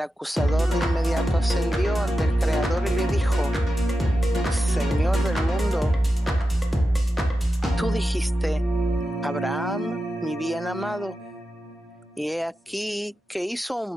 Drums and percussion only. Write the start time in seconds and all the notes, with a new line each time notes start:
0.36 kick, closed hi-hat, shaker
0.48 cross-stick
0.59 open hi-hat, shaker
0.71 closed hi-hat, shaker
0.82 kick, cross-stick, clap, closed hi-hat, shaker
1.05 open hi-hat, shaker
1.17 cross-stick, closed hi-hat, shaker
1.27 kick, closed hi-hat, shaker
1.50 cross-stick, open hi-hat, shaker
1.62 closed hi-hat, shaker
1.73 kick, clap, closed hi-hat, shaker
1.85 cross-stick
1.95 open hi-hat, shaker
2.07 closed hi-hat, shaker
2.18 kick, cross-stick, closed hi-hat, shaker
2.41 open hi-hat, shaker
2.53 cross-stick, closed hi-hat, shaker
2.64 kick, clap, closed hi-hat, shaker
2.76 clap
2.86 cross-stick, open hi-hat, shaker
2.99 closed hi-hat, shaker
3.09 kick, closed hi-hat, shaker
3.21 cross-stick
3.32 open hi-hat, shaker
3.44 closed hi-hat, shaker
3.54 kick, cross-stick, clap, closed hi-hat, shaker
3.77 open hi-hat, shaker
3.89 cross-stick, closed hi-hat, shaker
4.00 kick, closed hi-hat, shaker
4.23 cross-stick, open hi-hat, shaker
4.35 closed hi-hat, shaker
4.45 kick, clap, closed hi-hat, shaker
4.57 cross-stick
4.68 open hi-hat, shaker
4.80 closed hi-hat, shaker
4.91 kick, cross-stick, closed hi-hat, shaker
5.14 open hi-hat, shaker
5.26 cross-stick, closed hi-hat, shaker
5.36 kick, clap, closed hi-hat, shaker
5.59 cross-stick, open hi-hat, shaker
5.71 closed hi-hat, shaker
5.82 kick, closed hi-hat, shaker
5.94 cross-stick
6.04 open hi-hat, shaker
6.17 closed hi-hat, shaker
6.27 kick, cross-stick, clap, closed hi-hat, shaker
6.39 clap
6.50 open hi-hat, shaker
6.62 cross-stick, closed hi-hat, shaker
6.73 kick, closed hi-hat, shaker
6.95 cross-stick, open hi-hat, shaker
7.07 closed hi-hat, shaker
7.18 kick, clap, closed hi-hat, shaker
7.30 cross-stick
7.41 open hi-hat, shaker
7.53 closed hi-hat, shaker
7.64 kick, snare, clap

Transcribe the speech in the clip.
acusador de inmediato ascendió ante el Creador y le dijo, Señor del mundo, tú dijiste, Abraham, mi bien amado, y he aquí que hizo un